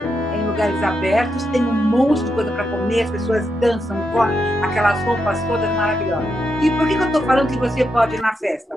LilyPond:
<<
  \new Staff \with { instrumentName = "Cello" } { \time 4/4 \key e \major \tempo 4 = 117 e'4 dis'4 cis'2 | b2 gis4 r8 e'8 | gis'4 fis'4 e'2 | dis'2 b4 r8 dis'8 | }
  \new Staff \with { instrumentName = "Bandoneon" } { \time 4/4 \key e \major <e gis cis'>1 | <b cis' e'>1 | <ais e' fis'>1 | <e b gis'>2 <b dis' fis'>2 | }
  \new Staff \with { instrumentName = "Upright piano" } { \clef bass \time 4/4 \key e \major <e, e b cis' gis'>1 | <e, e b cis' gis'>1 | <fis, e fis ais cis' fis'>1 | <b,, b, e gis b gis'>2 <b,, b, dis fis b fis'>2 | }
  \new Staff \with { instrumentName = "Double bass" } { \clef bass \time 4/4 \key e \major e,1 | e,1 | fis,,1 | b,,2 b,,2 | }
>>